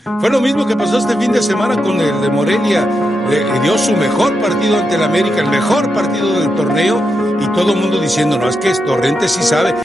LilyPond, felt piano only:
\new Staff \with { instrumentName = "Felt piano" } { \time 4/4 \key bes \minor \tempo 4 = 122 aes8 des'8 aes8 f'8 aes8 aes'8 aes8 des'8 | aes8 des'8 aes8 f'8 aes8 aes'8 aes8 des'8 | aes8 des'8 aes8 f'8 aes8 aes'8 aes8 des'8 | aes8 des'8 aes8 f'8 aes8 aes'8 aes8 des'8 |
bes8 f'8 ges'8 ges'8 bes8 bes'8 bes8 f'8 | }